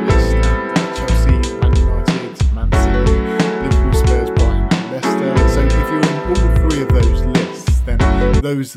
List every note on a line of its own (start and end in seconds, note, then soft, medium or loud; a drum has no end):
0.08 0.53 A1 loud
0.08 2.25 G3 loud
0.08 2.25 B3 medium
0.08 2.25 C4 medium
0.08 2.25 E4 medium
0.08 2.26 A4 loud
0.08 kick loud
0.08 closed hi-hat medium
0.43 closed hi-hat medium
0.76 snare loud
0.76 closed hi-hat loud
0.96 1.01 A1 soft
0.96 closed hi-hat medium
1.08 1.35 A1 loud
1.08 snare soft
1.08 closed hi-hat medium
1.29 kick medium
1.43 closed hi-hat loud
1.62 kick loud
1.73 2.00 E1 medium
1.73 kick loud
1.73 closed hi-hat medium
2.08 snare loud
2.08 closed hi-hat medium
2.40 kick medium
2.40 closed hi-hat medium
2.61 2.71 F1 medium
2.72 3.16 F#1 loud
2.72 4.89 F#3 loud
2.72 4.89 A3 medium
2.72 4.89 C#4 medium
2.72 4.89 E4 medium
2.72 4.90 F#4 loud
2.72 kick loud
2.72 closed hi-hat medium
2.94 3.05 B4 medium
3.06 3.36 A4 medium
3.06 kick medium
3.06 closed hi-hat medium
3.39 3.90 G#4 medium
3.39 snare loud
3.39 closed hi-hat loud
3.60 3.65 E1 soft
3.71 3.98 E1 loud
3.71 kick loud
3.71 closed hi-hat medium
3.93 4.04 A4 medium
3.93 kick medium
4.04 4.35 F#4 medium
4.04 kick medium
4.04 closed hi-hat loud
4.37 4.64 F#1 loud
4.37 4.68 E4 medium
4.37 kick loud
4.37 closed hi-hat medium
4.71 snare loud
4.71 closed hi-hat medium
5.03 5.34 F#3 medium
5.03 5.35 A3 medium
5.03 5.35 C#4 medium
5.03 5.35 E4 medium
5.03 5.35 G#4 medium
5.03 closed hi-hat medium
5.35 5.80 A1 loud
5.35 7.52 G3 loud
5.35 7.52 B3 medium
5.35 7.53 C4 medium
5.35 7.53 E4 loud
5.35 7.53 A4 loud
5.35 kick loud
5.35 closed hi-hat medium
5.70 closed hi-hat medium
6.03 snare loud
6.03 closed hi-hat loud
6.24 6.29 A1 soft
6.35 6.62 A1 loud
6.35 closed hi-hat medium
6.56 kick loud
6.70 closed hi-hat loud
6.90 kick loud
7.00 7.27 E1 medium
7.00 kick loud
7.00 closed hi-hat medium
7.35 snare loud
7.35 closed hi-hat medium
7.67 kick medium
7.67 closed hi-hat medium
7.89 7.98 F1 medium
7.99 8.41 F#1 loud
7.99 8.41 F#3 loud
7.99 8.41 A3 medium
7.99 8.41 C#4 medium
7.99 8.41 E4 medium
7.99 8.41 F#4 loud
7.99 kick loud
7.99 closed hi-hat medium
8.21 8.32 B4 medium
8.33 8.41 A4 medium
8.33 kick loud
8.33 closed hi-hat medium